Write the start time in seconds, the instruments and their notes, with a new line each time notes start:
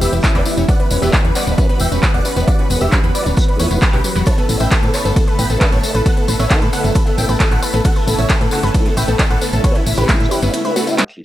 Already playing: analog synth pad E3 G3 B3 G4
0.01 fm bass E1, synth pluck B3, supersaw synth G4 E5, open hi-hat, tambourine
0.12 fm bass E1, synth pluck B3, supersaw synth E4, closed hi-hat, tambourine
0.24 synth pluck C#4, supersaw synth E4, kick, clap, closed hi-hat, tambourine
0.35 fm bass E1, synth pluck B3, supersaw synth B4 D5, clap, closed hi-hat
0.45 synth pluck B3, supersaw synth E4, open hi-hat, tambourine
0.57 fm bass E1, synth pluck C#4, supersaw synth E4, closed hi-hat, tambourine
0.68 synth pluck B3, analog synth pad F#4, supersaw synth D5 F#5, kick, closed hi-hat, tambourine
0.80 synth pluck B3, supersaw synth B4, closed hi-hat
0.91 fm bass E1, synth pluck C#4, supersaw synth B4, open hi-hat, tambourine
1.02 fm bass E1, synth pluck B3, supersaw synth G4 E5, closed hi-hat, tambourine
1.13 supersaw synth B4, kick, clap, closed hi-hat, tambourine
1.24 fm bass E2, synth pluck C#4, supersaw synth B4, closed hi-hat
1.35 synth pluck B3, supersaw synth D5 F#5, clap, open hi-hat, tambourine
1.47 fm bass D1, synth pluck B3, supersaw synth B4, closed hi-hat, tambourine
1.58 synth pluck C#4, supersaw synth B4, kick, closed hi-hat, tambourine
1.69 synth pluck B3, supersaw synth B4, closed hi-hat
1.80 fm bass E1, synth pluck B3, supersaw synth E5 G5, open hi-hat, tambourine
1.92 fm bass E1, synth pluck C#4, supersaw synth B4, closed hi-hat, tambourine
2.03 synth pluck B3, supersaw synth B4, kick, clap, closed hi-hat, tambourine
2.14 fm bass E1, synth pluck B3, supersaw synth D5 F#5, closed hi-hat
2.25 synth pluck C#4, supersaw synth B4, open hi-hat, tambourine
2.36 fm bass E1, synth pluck B3, supersaw synth B4, closed hi-hat, tambourine
2.48 synth pluck B3, supersaw synth D5 F#5, kick, closed hi-hat, tambourine
2.59 synth pluck C#4, supersaw synth B4, closed hi-hat
2.70 fm bass E1, synth pluck B3, supersaw synth B4, open hi-hat, tambourine
2.81 fm bass E1, synth pluck B3, supersaw synth G4 E5, tambourine
2.92 synth pluck C#4, supersaw synth B4, kick, clap, closed hi-hat, tambourine
3.04 fm bass E2, synth pluck B3, supersaw synth B4, closed hi-hat
3.15 synth pluck B3, supersaw synth B4 D5, open hi-hat, tambourine
3.26 fm bass D1, synth pluck C#4, supersaw synth B4, closed hi-hat, tambourine
3.37 synth pluck B3, supersaw synth B4, kick, closed hi-hat, tambourine
3.48 synth pluck B3, supersaw synth B4, closed hi-hat
3.59 fm bass E2, synth pluck B3, supersaw synth E4 C#5, open hi-hat, tambourine
3.71 fm bass E1, synth pluck B3, supersaw synth B4, closed hi-hat, tambourine
3.82 synth pluck A3, supersaw synth B4, kick, clap, closed hi-hat, tambourine
3.93 fm bass B1, synth pluck C#4, supersaw synth G4 B4, clap, closed hi-hat
4.04 synth pluck F#3, supersaw synth B4, open hi-hat, tambourine
4.16 fm bass E1, synth pluck F#3, supersaw synth B4, closed hi-hat, tambourine
4.26 analog synth pad C#3 A3 E4, synth pluck B4, supersaw synth C#5 A5, kick, closed hi-hat, ride, tambourine
4.38 synth pluck B3, supersaw synth A4, closed hi-hat
4.49 fm bass A1, synth pluck B3, supersaw synth A4, open hi-hat, tambourine
4.60 fm bass A1, synth pluck B4, supersaw synth E5 G5, closed hi-hat, tambourine
4.71 synth pluck B3, supersaw synth A4, kick, clap, closed hi-hat, ride, tambourine
4.83 fm bass A2, synth pluck B3, supersaw synth A4, closed hi-hat
4.94 synth pluck B4, supersaw synth C#5 A5, clap, open hi-hat, tambourine
5.05 fm bass G1, synth pluck B3, supersaw synth A4, closed hi-hat, tambourine
5.16 supersaw synth A4, kick, closed hi-hat, ride, tambourine
5.27 supersaw synth A4, synth pluck B4, closed hi-hat
5.39 fm bass A1, synth pluck B3, supersaw synth G5 B5, open hi-hat, tambourine
5.49 fm bass A1, synth pluck B3, supersaw synth A4, closed hi-hat, tambourine
5.61 supersaw synth A4, synth pluck B4, kick, clap, closed hi-hat, ride
5.72 fm bass A1, synth pluck B3, supersaw synth C#5 A5, closed hi-hat
5.83 synth pluck B3, supersaw synth A4, open hi-hat, tambourine
5.95 fm bass A1, supersaw synth A4, synth pluck B4, tambourine
6.06 synth pluck B3, supersaw synth A4 F#5, kick, closed hi-hat, ride, tambourine
6.17 synth pluck B3, supersaw synth A4, closed hi-hat
6.28 fm bass A1, supersaw synth A4, synth pluck B4, open hi-hat, tambourine
6.39 fm bass A1, synth pluck B3, supersaw synth C#5 E5, closed hi-hat, tambourine
6.51 supersaw synth A4, kick, clap, closed hi-hat, ride, tambourine
6.62 fm bass A2, supersaw synth A4, synth pluck B4, closed hi-hat
6.73 synth pluck B3, supersaw synth A4 F#5, open hi-hat, tambourine
6.84 fm bass G1, synth pluck B3, supersaw synth A4, closed hi-hat, tambourine
6.95 supersaw synth A4, synth pluck B4, kick, closed hi-hat, ride, tambourine
7.07 synth pluck B3, supersaw synth A4, closed hi-hat
7.18 fm bass A1, synth pluck B3, supersaw synth E5 G5, open hi-hat, tambourine
7.29 fm bass A1, supersaw synth A4, synth pluck B4, tambourine
7.40 synth pluck B3, supersaw synth A4, kick, clap, closed hi-hat, ride, tambourine
7.51 fm bass A1, synth pluck B3, supersaw synth A4 F#5, clap, closed hi-hat
7.62 supersaw synth A4, synth pluck B4, open hi-hat, tambourine
7.73 fm bass A1, synth pluck B3, supersaw synth A4, closed hi-hat, tambourine
7.84 synth pluck B3, analog synth pad C#4, supersaw synth A4 F#5, kick, closed hi-hat, ride, tambourine
7.96 supersaw synth A4, synth pluck B4, closed hi-hat
8.07 fm bass A1, synth pluck B3, supersaw synth A4, open hi-hat, tambourine
8.18 fm bass A1, synth pluck B3, supersaw synth C#5 E5, closed hi-hat, tambourine
8.29 supersaw synth A4, synth pluck B4, kick, clap, closed hi-hat, ride, tambourine
8.41 fm bass A2, synth pluck B3, supersaw synth A4, closed hi-hat
8.51 synth pluck B3, supersaw synth A4 F#5, clap, open hi-hat, tambourine
8.63 fm bass G1, supersaw synth A4, synth pluck B4, closed hi-hat, tambourine
8.74 synth pluck B3, supersaw synth A4, kick, closed hi-hat, ride, tambourine
8.86 synth pluck B3, supersaw synth A4, closed hi-hat
8.97 fm bass A1, synth pluck B4, supersaw synth E5 G5, open hi-hat, tambourine
9.08 fm bass A1, synth pluck B3, supersaw synth A4, closed hi-hat, tambourine
9.19 supersaw synth A4, kick, clap, closed hi-hat, ride, tambourine
9.30 fm bass A1, supersaw synth A4 F#5, synth pluck B4, closed hi-hat
9.41 synth pluck B3, supersaw synth A4, open hi-hat, tambourine
9.53 fm bass A1, synth pluck B3, supersaw synth A4, closed hi-hat, tambourine
9.64 supersaw synth A4 C#5, synth pluck B4, kick, closed hi-hat, ride, tambourine
9.75 synth pluck B3, supersaw synth E4, closed hi-hat
9.86 fm bass A1, synth pluck B3, supersaw synth E4, open hi-hat, tambourine
9.98 fm bass A1, supersaw synth G4 B4, synth pluck B4, closed hi-hat, tambourine
10.09 synth pluck B3, supersaw synth E4, kick, clap, closed hi-hat, ride, tambourine
10.20 fm bass A2, synth pluck B3, supersaw synth E4, closed hi-hat
10.31 supersaw synth E4 G4, synth pluck B4, open hi-hat, tambourine
10.42 fm bass G1, synth pluck B3, supersaw synth E4, closed hi-hat, tambourine
10.54 synth pluck B3, supersaw synth E4, closed hi-hat, ride, tambourine
10.65 supersaw synth E4, synth pluck B4, closed hi-hat
10.76 supersaw synth A3 F#4, synth pluck B3, open hi-hat, tambourine
10.87 synth pluck B3, supersaw synth E4, closed hi-hat, tambourine
10.98 synth pluck B3, supersaw synth E4, snare, clap, closed hi-hat, ride, tambourine